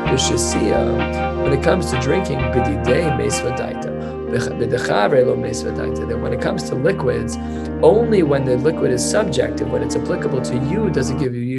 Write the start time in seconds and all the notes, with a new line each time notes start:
Already playing: A#3 D4 F4 G5
0.05 D#2 D#3 F3 C4 D#4 G4 C5 D#5
0.29 A#3
0.52 C4 D#4 G4
0.76 D#2 A#3
0.99 D#3 F3 C4 D#4 G4
1.23 G4
1.45 D#2 C4 D#4 G4
1.70 A#3
1.92 F3 C4 D#4 G4
2.17 A#3
2.39 D#2 C4 D#4 G4
2.64 A#3
2.86 D#3 F3 C4 D#4 G4
3.10 G4
3.32 C4 D#4 G4
3.57 A#3
3.81 D#2 D#3 G4 C5
4.04 C4
4.27 A#3
4.51 C4
4.74 A#3
4.98 C4
5.21 A#3
5.45 C4
5.68 D#3
5.92 C4
6.15 A#3
6.39 C4
6.62 A#3
6.86 C4
7.09 A#3
7.33 C4
7.56 D#2 D#3 D4 A#4
7.79 C4
8.03 A#3
8.26 C4
8.50 A#3
8.73 C4
8.96 A#3
9.19 C4
9.43 D#3 A4
9.67 C4
9.90 A#3
10.13 C4
10.37 A#3
10.60 C4
10.84 A#3
11.07 C4